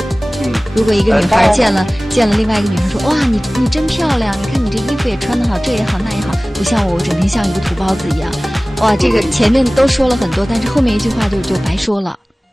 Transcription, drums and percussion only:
0.11 kick, closed hi-hat, shaker
0.22 shaker
0.33 open hi-hat, shaker
0.44 closed hi-hat, shaker
0.55 kick, clap, closed hi-hat, shaker
0.66 cross-stick, shaker
0.77 open hi-hat, shaker
0.88 cross-stick, closed hi-hat, shaker
0.99 kick, closed hi-hat, shaker
1.11 shaker
1.22 clap, open hi-hat, shaker
1.33 cross-stick, closed hi-hat, shaker
1.44 kick, clap, closed hi-hat, shaker
1.55 shaker
1.66 open hi-hat, shaker
1.77 cross-stick, closed hi-hat, shaker
1.88 kick, closed hi-hat, shaker
2.00 shaker
2.11 open hi-hat, shaker
2.22 closed hi-hat, shaker
2.33 kick, clap, closed hi-hat, shaker
2.44 cross-stick, shaker
2.55 clap, open hi-hat, shaker
2.66 closed hi-hat, shaker
2.77 kick, closed hi-hat, ride, crash, shaker
2.88 shaker
3.00 open hi-hat, ride, shaker
3.11 cross-stick, closed hi-hat, shaker
3.22 kick, clap, closed hi-hat, ride, shaker
3.33 shaker
3.44 open hi-hat, ride, shaker
3.55 cross-stick, closed hi-hat, shaker
3.66 kick, closed hi-hat, ride, shaker
3.77 shaker
3.88 open hi-hat, ride, shaker
4.00 closed hi-hat, shaker
4.11 kick, clap, closed hi-hat, ride, shaker
4.22 cross-stick, shaker
4.33 open hi-hat, ride, shaker
4.44 cross-stick, closed hi-hat, shaker
4.55 kick, closed hi-hat, ride, shaker
4.66 shaker
4.77 open hi-hat, ride, shaker
4.88 cross-stick, closed hi-hat, shaker
5.00 kick, clap, closed hi-hat, ride, shaker
5.11 shaker
5.22 open hi-hat, ride, shaker
5.33 cross-stick, closed hi-hat, shaker
5.44 kick, closed hi-hat, ride, shaker
5.55 shaker
5.66 open hi-hat, ride, shaker
5.77 closed hi-hat, shaker
5.88 kick, clap, closed hi-hat, ride, shaker
6.00 cross-stick, shaker
6.11 open hi-hat, ride, shaker
6.22 closed hi-hat, shaker
6.33 kick, closed hi-hat, ride, shaker
6.44 shaker
6.55 open hi-hat, ride, shaker
6.66 cross-stick, closed hi-hat, shaker
6.77 kick, clap, closed hi-hat, ride, shaker
6.88 shaker
7.00 open hi-hat, ride, shaker
7.11 cross-stick, closed hi-hat, shaker
7.22 kick, closed hi-hat, ride, shaker
7.33 shaker
7.44 open hi-hat, ride, shaker
7.55 closed hi-hat, shaker
7.66 kick, clap, closed hi-hat, ride, shaker
7.77 cross-stick, shaker
7.88 open hi-hat, ride, shaker
8.00 cross-stick, closed hi-hat, shaker
8.11 kick, closed hi-hat, ride, shaker
8.22 shaker
8.33 open hi-hat, ride, shaker
8.44 cross-stick, closed hi-hat, shaker
8.55 kick, clap, closed hi-hat, ride, shaker
8.66 shaker
8.77 open hi-hat, ride, shaker
8.88 cross-stick, closed hi-hat, shaker
8.99 kick, closed hi-hat, ride, shaker
9.11 shaker
9.22 open hi-hat, ride, shaker
9.33 closed hi-hat, shaker
9.44 kick, clap, closed hi-hat, ride, shaker
9.55 cross-stick, shaker
9.66 open hi-hat, ride, shaker
9.77 closed hi-hat, shaker
9.88 kick, closed hi-hat, ride, shaker
9.99 shaker
10.11 open hi-hat, ride, shaker
10.22 cross-stick, closed hi-hat, shaker
10.33 kick, clap, closed hi-hat, ride, shaker
10.44 shaker
10.55 open hi-hat, ride, shaker
10.66 cross-stick, closed hi-hat, shaker
10.77 kick, closed hi-hat, ride, shaker
10.88 shaker
10.99 open hi-hat, ride, shaker
11.11 closed hi-hat, shaker
11.22 kick, clap, closed hi-hat, ride, shaker
11.33 cross-stick, shaker
11.44 open hi-hat, ride, shaker
11.55 cross-stick, closed hi-hat, shaker
11.66 kick, closed hi-hat, ride, shaker
11.77 shaker

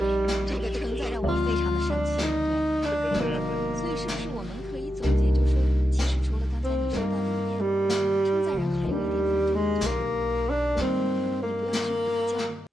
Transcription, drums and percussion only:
0.28 brush sweep, snare, hi-hat pedal
1.23 brush sweep
2.18 brush sweep, snare, hi-hat pedal
2.82 snare
3.13 brush sweep, snare
4.08 brush sweep, snare, hi-hat pedal
5.02 brush sweep, snare
5.98 brush sweep, snare, hi-hat pedal
6.93 brush sweep, snare
7.89 brush sweep, snare, hi-hat pedal
8.85 brush sweep
9.81 brush sweep, snare, hi-hat pedal
10.76 brush sweep, snare
11.73 brush sweep, snare, hi-hat pedal
12.38 snare

